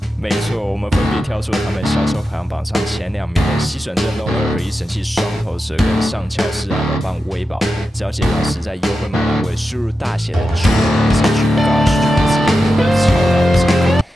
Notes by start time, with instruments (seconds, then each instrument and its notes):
0.02 picked electric bass D1, snare
0.31 picked electric bass A1, snare, open hi-hat
0.64 picked electric bass D1
0.92 picked electric bass D1, distorted electric guitar D2 A2 D3, kick, open hi-hat
1.26 picked electric bass D1
1.53 picked electric bass D1, snare, open hi-hat
1.82 distorted electric guitar D2 A2 D3
1.87 picked electric bass D1
2.14 picked electric bass D1, open hi-hat
2.45 picked electric bass D1
2.75 picked electric bass D1, snare, open hi-hat
3.06 picked electric bass D1
3.35 picked electric bass D1, distorted electric guitar D2 A2 D3, kick, open hi-hat
3.97 picked electric bass D1, snare, open hi-hat
4.26 picked electric bass D1, distorted electric guitar D2 A2 D3
4.58 picked electric bass D1, open hi-hat
4.89 picked electric bass D1, snare
5.17 picked electric bass A1, snare, open hi-hat
5.50 picked electric bass D1
5.78 picked electric bass D1, distorted electric guitar D2 A2 D3, kick, open hi-hat
6.11 picked electric bass D1
6.39 picked electric bass D1, snare, open hi-hat
6.71 picked electric bass D1, distorted electric guitar D2 A2 D3
7.01 picked electric bass D1, open hi-hat
7.30 picked electric bass D1, snare
7.61 picked electric bass D1, snare, open hi-hat
7.94 picked electric bass D1
8.22 picked electric bass D1, distorted electric guitar D2 A2 D3, kick, open hi-hat
8.83 picked electric bass D1, snare, open hi-hat
9.13 picked electric bass D1, distorted electric guitar D2 A2 D3
9.44 picked electric bass D1, open hi-hat
9.76 picked electric bass D1
10.04 picked electric bass A1, snare
10.34 picked electric bass D1, mid tom
10.49 floor tom
10.64 picked electric bass D1, distorted electric guitar D2 A2, tonewheel organ E5, kick, crash
10.68 distorted electric guitar D3, tonewheel organ D4 A4
10.97 picked electric bass D1
11.10 kick
11.24 picked electric bass D1, snare, open hi-hat
11.56 picked electric bass D1, lead electric guitar A4 D5
11.86 picked electric bass C2, kick, open hi-hat
12.02 snare
12.17 distorted electric guitar A2 D3, kick
12.21 distorted electric guitar D2
12.48 picked electric bass G1, distorted electric guitar D2 A2, snare, open hi-hat
12.53 distorted electric guitar D3
12.64 snare
12.78 lead electric guitar F4 C5
13.08 picked electric bass F1, distorted electric guitar F2 C3, tonewheel organ F3 C4 G4, kick, open hi-hat
13.12 distorted electric guitar F3
13.38 picked electric bass F1
13.54 kick
13.68 picked electric bass F1, lead electric guitar F4 C5, snare, open hi-hat
13.85 lead electric guitar A4 D5